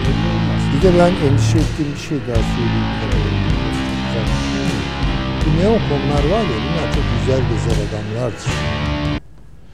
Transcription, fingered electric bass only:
\new Staff \with { instrumentName = "Fingered electric bass" } { \clef bass \time 4/4 \key g \dorian \tempo 4 = 78 a,,4 d,,8 d,,8 r4 a,,4 | g,,8 c,4 cis,4 c,8 g,,8 c,8 | d,4 g,,8 g,,8 r4 d,4 | }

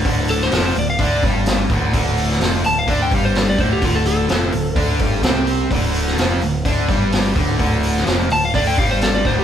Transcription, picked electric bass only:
\new Staff \with { instrumentName = "Picked electric bass" } { \clef bass \time 4/4 \key d \minor \tempo 4 = 127 d,,4 f,,8 d,,8 d,8 g,,4 d,,8 | d,,4 f,,8 d,,8 d,8 g,,4 d,,8 | d,,4 f,,8 d,,8 d,8 g,,8 c,4 | d,,4 f,,8 d,,8 d,8 g,,4 d,,8 |
d,,4 f,,8 d,,8 d,8 g,,4 d,,8 | }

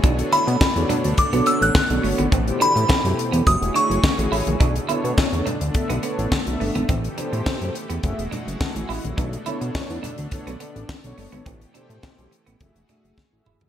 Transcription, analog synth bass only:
\new Staff \with { instrumentName = "Analog synth bass" } { \clef bass \time 4/4 \key b \minor \tempo 4 = 105 b,,8 r16 b,16 r16 e,16 r16 d,16 r16 b,,16 r16 a,,16 r16 b,,16 g,,16 gis,,16 | a,,8 r16 a,16 r16 fis,16 r16 e,16 fis,,16 e,,16 r16 fis,,16 r16 a,,16 a,,16 ais,,16 | b,,8 r16 b,16 r16 e,16 r16 d,16 r16 b,,16 r16 a,,16 r16 b,,16 g,,16 gis,,16 | a,,8 r16 a,16 r16 fis,16 r16 e,16 fis,,16 e,,16 r16 fis,,16 r16 a,,16 a,,16 ais,,16 |
b,,8 r16 b,16 r16 e,16 r16 d,16 r16 b,,16 r16 a,,16 r16 b,,16 g,,16 gis,,16 | a,,8 r16 a,16 r16 b,,16 r16 a,,16 fis,,16 e,,16 r16 fis,,16 r16 a,,16 e,,16 eis,,16 | }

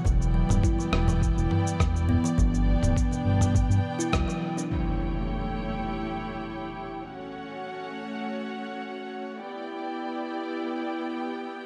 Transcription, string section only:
\new Staff \with { instrumentName = "String section" } { \time 4/4 \key e \dorian \tempo 4 = 103 << { <b e' g''>1 | <b d' g''>1 | <a e' g' g''>1 | <a cis' fis' fis''>1 |
<b e' g' g''>1 | } \\ { d''1~ | d''1 | cis''1 | cis''1 |
d''1 | } >> }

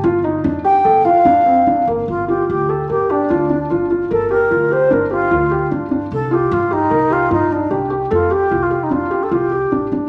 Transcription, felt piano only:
\new Staff \with { instrumentName = "Felt piano" } { \time 5/4 \key g \minor \tempo 4 = 149 f'8 ees'8 d'8 g'8 a'8 f'8 d'8 c'8 d'8 bes8 | r8 f'4 g'8 bes'8 g'8 f'8 d'8 f'8 f'8 | bes'8 g'8 f'8 g'8 d'8 g'8 f'8 g'8 d'8 d'8 | r8 f'4 g'8 bes'8 g'8 f'8 ees'8 g'8 g'8 |
a'8 g'8 f'8 g'8 d'8 g'8 f'8 g'8 d'8 d'8 | }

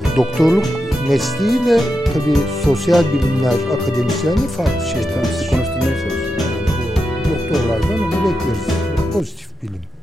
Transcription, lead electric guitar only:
\new Staff \with { instrumentName = "Lead electric guitar" } { \time 4/4 \key e \dorian \tempo 4 = 104 b'8 a'4 b'8 b'4 a'8 g'8~ | g'2.~ g'8 r8 | e''8 d''4 e''8 cis''4 b'8 b'8~ | b'2.~ b'8 r8 | }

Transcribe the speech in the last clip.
Doktorluk mesleğiyle tabii sosyal bilimler akademisyenliği farklı şeyler. Tamam sizi konuşturmaya çalışıyorum. Yani o doktorlardan onu bekleriz. O pozitif bilim.